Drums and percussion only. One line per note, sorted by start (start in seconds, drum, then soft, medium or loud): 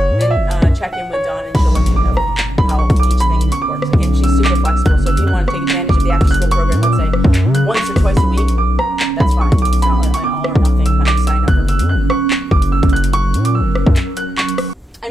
0.21 closed hi-hat medium
0.51 closed hi-hat medium
0.62 kick loud
1.55 kick loud
1.55 closed hi-hat medium
1.55 crash loud
1.75 closed hi-hat medium
1.86 closed hi-hat medium
2.17 cross-stick medium
2.37 clap loud
2.58 kick medium
2.69 closed hi-hat medium
2.90 kick loud
2.90 closed hi-hat soft
2.96 closed hi-hat medium
3.03 closed hi-hat medium
3.11 closed hi-hat medium
3.20 closed hi-hat medium
3.41 closed hi-hat medium
3.52 closed hi-hat medium
3.82 cross-stick medium
3.93 kick loud
4.03 closed hi-hat medium
4.24 closed hi-hat medium
4.45 clap loud
4.55 closed hi-hat soft
4.65 closed hi-hat medium
4.86 kick loud
4.86 closed hi-hat medium
5.06 closed hi-hat medium
5.17 closed hi-hat medium
5.48 cross-stick medium
5.68 clap loud
5.89 kick medium
6.00 closed hi-hat medium
6.21 kick loud
6.21 closed hi-hat soft
6.27 closed hi-hat medium
6.34 closed hi-hat medium
6.42 closed hi-hat medium
6.51 closed hi-hat medium
6.72 closed hi-hat medium
6.83 closed hi-hat medium
7.13 cross-stick medium
7.24 kick loud
7.34 clap medium
7.34 closed hi-hat medium
7.55 closed hi-hat medium
7.76 clap loud
7.86 closed hi-hat medium
7.96 kick medium
7.96 cross-stick loud
7.96 open hi-hat medium
8.17 kick loud
8.17 closed hi-hat medium
8.38 closed hi-hat medium
8.48 closed hi-hat medium
8.79 cross-stick medium
9.00 clap loud
9.20 kick loud
9.31 closed hi-hat medium
9.52 kick loud
9.52 closed hi-hat soft
9.58 closed hi-hat medium
9.65 closed hi-hat medium
9.73 closed hi-hat medium
9.82 closed hi-hat medium
10.03 closed hi-hat medium
10.14 closed hi-hat medium
10.44 cross-stick loud
10.55 kick loud
10.65 closed hi-hat medium
10.86 closed hi-hat medium
11.07 clap loud
11.17 closed hi-hat soft
11.27 closed hi-hat medium
11.48 kick loud
11.48 closed hi-hat medium
11.68 closed hi-hat medium
11.79 closed hi-hat medium
12.10 cross-stick medium
12.30 clap loud
12.51 kick loud
12.62 closed hi-hat medium
12.83 kick loud
12.83 closed hi-hat soft
12.89 closed hi-hat medium
12.96 closed hi-hat medium
13.04 closed hi-hat medium
13.13 closed hi-hat medium
13.34 closed hi-hat medium
13.45 closed hi-hat medium
13.75 cross-stick medium
13.86 kick loud
13.96 clap medium
13.96 closed hi-hat medium
14.17 closed hi-hat medium
14.38 clap loud
14.49 closed hi-hat medium
14.58 cross-stick loud
14.58 open hi-hat medium